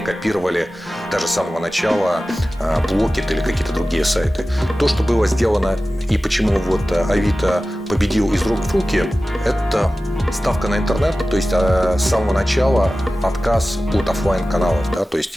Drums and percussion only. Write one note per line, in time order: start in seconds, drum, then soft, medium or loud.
1.91 snare loud
2.29 snare medium
2.37 kick loud
2.52 closed hi-hat soft
2.61 cabasa medium
2.76 kick loud
2.76 closed hi-hat medium
2.84 cross-stick loud
3.00 closed hi-hat soft
3.07 kick medium
3.07 cabasa medium
3.23 closed hi-hat medium
3.46 closed hi-hat soft
3.46 low bongo medium
3.53 kick loud
3.53 cabasa medium
3.69 closed hi-hat medium
3.77 cross-stick loud
3.92 closed hi-hat soft
4.00 cabasa medium
4.15 closed hi-hat medium
4.23 kick loud
4.38 closed hi-hat soft
4.38 low bongo medium
4.47 cabasa medium
4.62 kick loud
4.62 closed hi-hat medium
4.62 low bongo medium
4.70 cross-stick loud
4.85 closed hi-hat soft
4.85 low bongo soft
4.93 kick medium
4.93 cabasa medium
5.08 closed hi-hat medium
5.32 closed hi-hat soft
5.32 low bongo medium
5.39 kick loud
5.39 cabasa medium
5.55 closed hi-hat medium
5.63 cross-stick loud
5.78 closed hi-hat soft
5.85 cabasa medium
6.01 closed hi-hat medium
6.09 kick loud
6.24 closed hi-hat soft
6.33 cabasa medium
6.48 kick loud
6.48 closed hi-hat medium
6.56 cross-stick loud
6.71 closed hi-hat soft
6.79 kick medium
6.79 cabasa medium
6.94 closed hi-hat medium
7.17 closed hi-hat soft
7.17 low bongo medium
7.25 kick loud
7.25 cabasa medium
7.40 closed hi-hat medium
7.48 cross-stick loud
7.63 closed hi-hat soft
7.71 cabasa medium
7.86 closed hi-hat medium
7.95 kick loud
8.10 closed hi-hat soft
8.10 low bongo medium
8.18 cabasa medium
8.33 kick loud
8.33 closed hi-hat medium
8.33 low bongo soft
8.41 cross-stick loud
8.57 closed hi-hat soft
8.57 low bongo soft
8.65 kick medium
8.65 cabasa medium
8.80 closed hi-hat medium
9.04 closed hi-hat soft
9.04 low bongo medium
9.11 kick loud
9.11 cabasa medium
9.27 closed hi-hat medium
9.35 cross-stick loud
9.50 closed hi-hat soft
9.58 cabasa medium
9.74 closed hi-hat medium
9.81 kick loud
9.97 closed hi-hat soft
10.05 cabasa medium
10.20 kick loud
10.20 closed hi-hat medium
10.28 cross-stick loud
10.43 closed hi-hat soft
10.51 kick medium
10.51 cabasa medium
10.66 closed hi-hat medium
10.89 closed hi-hat soft
10.89 low bongo medium
10.97 kick loud
10.97 cabasa medium
11.12 closed hi-hat medium
11.20 cross-stick loud
11.36 closed hi-hat soft
11.44 cabasa medium
11.60 closed hi-hat medium
11.68 kick loud
11.83 closed hi-hat soft
11.83 low bongo medium
11.91 cabasa medium
12.06 kick loud
12.06 closed hi-hat medium
12.06 low bongo medium
12.14 cross-stick loud
12.29 closed hi-hat soft
12.29 low bongo soft
12.38 kick medium
12.38 cabasa medium
12.53 closed hi-hat medium
12.76 closed hi-hat soft
12.76 low bongo medium
12.84 kick loud
12.84 cabasa medium
12.99 closed hi-hat medium
13.07 cross-stick loud
13.22 closed hi-hat soft
13.30 cabasa medium
13.45 closed hi-hat medium
13.54 kick loud
13.68 closed hi-hat soft
13.76 cabasa medium
13.92 kick loud
13.92 closed hi-hat medium
14.00 cross-stick loud
14.15 closed hi-hat soft
14.23 kick medium
14.23 cabasa medium
14.38 closed hi-hat medium
14.61 closed hi-hat soft
14.61 low bongo medium
14.69 kick loud
14.69 cabasa medium
14.85 closed hi-hat medium
14.93 cross-stick loud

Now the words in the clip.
копировали даже с самого начала Блокет или какие-то другие сайты. То, что было сделано и почему вот Авито победил из рук в руки, это ставка на интернет, то есть с самого начала отказ от офлайн каналов да, то есть